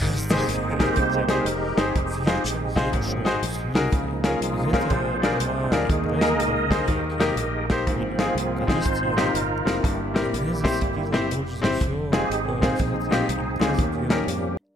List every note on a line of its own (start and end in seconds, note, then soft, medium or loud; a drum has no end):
0.00 0.41 G#1 medium
0.00 0.76 G#2 medium
0.30 1.93 G#3 soft
0.30 1.29 A#3 soft
0.30 1.27 C4 medium
0.30 0.43 D#4 medium
0.30 0.81 D#4 medium
0.30 0.44 G4 medium
0.30 0.44 G#4 medium
0.30 0.83 G#4 medium
0.30 0.44 C5 medium
0.30 snare loud
0.30 closed hi-hat medium
0.48 0.90 G1 medium
0.48 closed hi-hat medium
0.79 0.92 D#4 medium
0.79 1.39 D#4 medium
0.79 0.93 G4 medium
0.79 1.38 G4 medium
0.79 0.93 G#4 medium
0.79 0.93 A#4 medium
0.79 1.41 C5 loud
0.79 kick medium
0.79 snare loud
0.79 closed hi-hat medium
0.96 1.39 C2 medium
0.96 kick loud
0.96 closed hi-hat medium
1.29 1.46 G3 soft
1.29 1.46 A#3 soft
1.29 1.46 C4 soft
1.29 1.42 D#4 medium
1.29 1.42 G4 medium
1.29 1.42 G#4 medium
1.29 1.43 C5 medium
1.29 snare medium
1.29 closed hi-hat medium
1.40 1.79 D#4 medium
1.40 1.93 G4 medium
1.40 1.81 A#4 medium
1.45 1.73 F1 medium
1.45 closed hi-hat medium
1.77 1.93 G1 medium
1.77 2.95 C4 medium
1.77 1.91 D#4 medium
1.77 1.97 D#4 soft
1.77 1.91 G4 medium
1.77 1.91 G#4 medium
1.77 3.72 G#4 medium
1.77 1.91 C5 medium
1.77 snare loud
1.77 closed hi-hat medium
1.95 2.37 F1 medium
1.95 2.91 G#3 soft
1.95 2.91 D#4 soft
1.95 2.91 G4 soft
1.95 kick loud
1.95 closed hi-hat medium
2.26 2.40 D#4 medium
2.26 2.40 F4 medium
2.26 2.40 G#4 medium
2.26 2.40 C5 medium
2.26 snare loud
2.26 closed hi-hat medium
2.44 2.94 A#1 medium
2.44 closed hi-hat medium
2.76 2.89 D#4 medium
2.76 2.89 F4 medium
2.76 2.90 G#4 medium
2.76 2.90 C5 medium
2.76 kick medium
2.76 snare loud
2.76 closed hi-hat medium
2.93 3.36 G#1 medium
2.93 3.71 G#2 medium
2.93 3.31 F#3 medium
2.93 3.31 A#3 soft
2.93 3.32 C4 medium
2.93 kick medium
2.93 closed hi-hat medium
3.25 3.38 D#4 medium
3.25 3.39 F#4 medium
3.25 3.39 G#4 medium
3.25 3.39 C5 medium
3.25 snare medium
3.25 closed hi-hat medium
3.42 3.70 A#1 medium
3.42 closed hi-hat medium
3.74 3.89 C2 medium
3.74 3.88 D#4 medium
3.74 3.88 F#4 medium
3.74 3.88 G#4 medium
3.74 3.88 A#4 medium
3.74 snare loud
3.74 closed hi-hat medium
3.92 4.34 C#2 loud
3.92 4.69 C#3 medium
3.92 4.88 F3 soft
3.92 4.88 A#3 soft
3.92 4.88 D#4 medium
3.92 kick loud
3.92 closed hi-hat medium
4.24 4.37 C#4 medium
4.24 4.37 F4 medium
4.24 4.37 G#4 medium
4.24 4.38 A#4 medium
4.24 snare loud
4.24 closed hi-hat medium
4.28 4.78 F4 medium
4.28 4.77 G#4 medium
4.41 4.83 C2 medium
4.41 closed hi-hat medium
4.73 4.86 C#4 medium
4.73 4.86 F4 medium
4.73 4.87 G#4 medium
4.73 4.87 A#4 medium
4.73 5.76 C5 medium
4.73 kick medium
4.73 snare loud
4.73 closed hi-hat medium
4.78 5.71 F4 medium
4.78 5.70 G#4 medium
4.90 5.33 A#1 medium
4.90 5.68 A#2 medium
4.90 5.86 G#3 soft
4.90 5.86 C4 soft
4.90 5.86 D4 medium
4.90 kick loud
4.90 closed hi-hat medium
5.22 5.35 D4 medium
5.22 5.36 F4 medium
5.22 5.36 G#4 medium
5.22 5.36 A#4 medium
5.22 snare medium
5.22 closed hi-hat medium
5.40 5.67 C2 medium
5.40 closed hi-hat medium
5.70 5.86 D2 medium
5.70 5.85 D4 medium
5.70 5.85 F4 medium
5.70 5.85 G#4 medium
5.70 5.89 A#4 medium
5.70 5.86 A#4 medium
5.70 snare loud
5.70 closed hi-hat medium
5.88 6.38 D#2 medium
5.88 6.67 D#3 medium
5.88 6.66 G#3 soft
5.88 6.67 A#3 soft
5.88 6.67 D#4 medium
5.88 6.21 G#4 medium
5.88 kick loud
5.88 closed hi-hat medium
6.19 6.34 A#3 medium
6.19 6.34 D#4 medium
6.19 6.34 G#4 medium
6.19 7.66 G#4 medium
6.19 7.65 A#4 medium
6.19 7.64 D#5 medium
6.19 snare loud
6.19 closed hi-hat medium
6.23 6.35 A#4 medium
6.38 6.80 C#2 medium
6.38 closed hi-hat medium
6.70 6.83 A#3 medium
6.70 6.83 D#4 medium
6.70 6.84 G#4 medium
6.70 6.84 C5 medium
6.70 kick medium
6.70 snare loud
6.70 closed hi-hat medium
6.88 7.30 D#2 medium
6.88 7.65 D#3 medium
6.88 7.66 A#3 soft
6.88 7.67 D#4 medium
6.88 7.66 G4 soft
6.88 kick medium
6.88 closed hi-hat medium
7.19 7.33 A#3 medium
7.19 7.33 D#4 medium
7.19 7.33 G4 medium
7.19 7.33 A#4 medium
7.19 snare medium
7.19 closed hi-hat medium
7.36 7.87 A#1 medium
7.36 closed hi-hat medium
7.70 7.82 A#3 medium
7.70 7.82 D#4 medium
7.70 7.83 G4 medium
7.70 7.83 C5 medium
7.70 kick medium
7.70 snare loud
7.70 closed hi-hat medium
7.87 8.29 G#1 medium
7.87 8.64 G#2 medium
7.87 8.64 F3 soft
7.87 8.65 A#3 soft
7.87 8.19 C4 soft
7.87 kick loud
7.87 closed hi-hat medium
8.19 8.31 C4 medium
8.19 9.14 C4 medium
8.19 8.32 D#4 medium
8.19 8.32 F4 medium
8.19 8.68 F4 medium
8.19 8.70 G#4 medium
8.19 8.32 G#4 medium
8.19 snare loud
8.19 closed hi-hat medium
8.35 8.63 C2 medium
8.35 closed hi-hat medium
8.67 8.83 A#1 medium
8.67 8.80 C4 medium
8.67 8.81 D#4 medium
8.67 9.27 D#4 medium
8.67 8.81 F4 medium
8.67 9.28 F4 medium
8.67 8.81 G#4 medium
8.67 9.28 C5 loud
8.67 kick medium
8.67 snare loud
8.67 closed hi-hat medium
8.85 9.27 G#1 medium
8.85 kick medium
8.85 closed hi-hat medium
9.17 9.30 C4 medium
9.17 9.30 D#4 medium
9.17 9.30 F4 medium
9.17 9.30 G4 medium
9.17 snare loud
9.17 closed hi-hat medium
9.28 9.81 D#4 medium
9.28 9.81 F4 medium
9.28 9.69 A#4 medium
9.34 9.62 G1 medium
9.34 closed hi-hat medium
9.65 9.81 F1 medium
9.65 9.79 C4 medium
9.65 9.79 D#4 medium
9.65 9.79 F4 medium
9.65 11.61 G4 medium
9.65 9.79 A#4 medium
9.65 snare loud
9.65 closed hi-hat medium
9.70 10.17 A#3 medium
9.70 10.17 E4 soft
9.83 10.26 G1 medium
9.83 10.61 G2 medium
9.83 kick loud
9.83 closed hi-hat medium
10.14 11.13 G3 soft
10.14 10.28 C4 medium
10.14 10.28 E4 medium
10.14 10.28 G4 medium
10.14 10.28 A#4 medium
10.14 snare medium
10.14 closed hi-hat medium
10.19 11.14 A#3 soft
10.19 11.14 E4 medium
10.33 10.82 A#1 medium
10.33 closed hi-hat medium
10.64 10.77 C4 medium
10.64 10.77 E4 medium
10.64 10.77 G4 medium
10.64 10.78 C5 medium
10.64 kick medium
10.64 snare loud
10.64 closed hi-hat medium
10.81 11.31 G1 medium
10.81 kick medium
10.81 closed hi-hat medium
11.12 11.30 G3 soft
11.12 11.31 A#3 soft
11.12 11.26 C4 medium
11.12 11.27 E4 medium
11.12 11.30 E4 soft
11.12 11.27 G4 medium
11.12 11.27 C5 medium
11.12 snare medium
11.12 closed hi-hat medium
11.31 11.59 F1 medium
11.31 closed hi-hat medium
11.62 11.78 G1 medium
11.62 11.75 C4 medium
11.62 11.76 E4 medium
11.62 11.76 G4 medium
11.62 11.76 C5 medium
11.62 snare loud
11.62 closed hi-hat medium
11.81 12.23 F1 loud
11.81 kick loud
11.81 closed hi-hat medium
12.12 12.42 G#3 soft
12.12 12.25 C4 medium
12.12 12.79 C4 medium
12.12 12.26 D#4 medium
12.12 12.43 D#4 medium
12.12 12.26 F4 medium
12.12 12.41 G4 medium
12.12 12.26 G#4 medium
12.12 12.64 G#4 medium
12.12 snare loud
12.12 closed hi-hat medium
12.30 12.72 G#1 medium
12.30 closed hi-hat medium
12.61 12.75 C4 medium
12.61 12.75 D#4 medium
12.61 12.75 F4 medium
12.61 12.75 G#4 medium
12.61 12.80 C5 medium
12.61 kick medium
12.61 snare loud
12.61 closed hi-hat medium
12.79 13.22 A#1 medium
12.79 13.74 C4 medium
12.79 13.74 D#4 medium
12.79 13.63 G#4 medium
12.79 kick medium
12.79 closed hi-hat medium
13.11 13.24 C4 medium
13.11 13.24 D#4 medium
13.11 13.24 F4 medium
13.11 13.25 G4 medium
13.11 snare medium
13.11 closed hi-hat medium
13.29 13.56 C2 medium
13.29 closed hi-hat medium
13.59 13.75 C#2 medium
13.59 14.57 A#3 soft
13.59 13.73 C4 medium
13.59 13.74 D#4 medium
13.59 13.74 F4 medium
13.59 14.57 G4 medium
13.59 13.74 G#4 medium
13.59 snare loud
13.59 closed hi-hat medium
13.64 14.12 C#4 medium
13.78 14.20 D#2 loud
13.78 14.55 D#3 medium
13.78 kick loud
13.78 closed hi-hat medium
14.09 14.57 F3 soft
14.09 14.57 G3 soft
14.09 14.23 C#4 medium
14.09 14.57 C#4 medium
14.09 14.23 D#4 medium
14.09 14.23 G4 medium
14.09 14.23 A#4 medium
14.09 snare loud
14.09 closed hi-hat medium
14.27 14.57 F2 medium
14.27 closed hi-hat medium